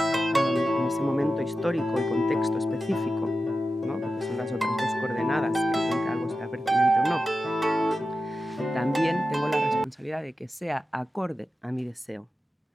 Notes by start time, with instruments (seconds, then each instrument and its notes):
Already playing: steel-string acoustic guitar A2 E3 E4 C#5, mandolin E5
0.12 steel-string acoustic guitar A2, mandolin C5
0.35 mandolin C#5
0.45 steel-string acoustic guitar E4
0.55 steel-string acoustic guitar G4
0.66 steel-string acoustic guitar A2 E4
1.01 steel-string acoustic guitar G4
1.21 steel-string acoustic guitar A2
1.58 steel-string acoustic guitar G4
1.78 steel-string acoustic guitar A2 E4
1.96 steel-string acoustic guitar G4
2.13 steel-string acoustic guitar E4
2.33 steel-string acoustic guitar A2
2.70 steel-string acoustic guitar E4
2.81 steel-string acoustic guitar G4
2.91 steel-string acoustic guitar A2 E4
3.26 steel-string acoustic guitar G4
3.46 steel-string acoustic guitar A2
3.83 steel-string acoustic guitar C#5
4.02 steel-string acoustic guitar A2 E4
4.21 steel-string acoustic guitar G4
4.39 steel-string acoustic guitar C#5
4.60 steel-string acoustic guitar A3, mandolin C6
4.78 mandolin A5
4.95 steel-string acoustic guitar G4
5.17 steel-string acoustic guitar E3 E4
5.54 steel-string acoustic guitar C#5, mandolin G5
5.74 steel-string acoustic guitar A3 G4, mandolin E5
5.91 mandolin C#5
6.30 steel-string acoustic guitar A2 G4
6.66 steel-string acoustic guitar C#5, mandolin G5
6.87 steel-string acoustic guitar A3
7.05 mandolin C5
7.24 steel-string acoustic guitar G4, mandolin A4
7.44 steel-string acoustic guitar E3 E4
7.62 mandolin C#4 A4
7.80 steel-string acoustic guitar E4
7.91 steel-string acoustic guitar G4
8.00 steel-string acoustic guitar A3 G4
8.58 steel-string acoustic guitar D3 A3 C4 F#4 C5
8.93 steel-string acoustic guitar C5, mandolin A5
9.14 steel-string acoustic guitar A3
9.34 mandolin C5
9.50 steel-string acoustic guitar F#4, mandolin A4
9.71 steel-string acoustic guitar A2 C4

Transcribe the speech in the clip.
en ese momento histórico y contexto específico, porque son las otras dos coordenadas que hacen que algo sea pertinente o no. También tengo la responsabilidad de que sea acorde a mi deseo,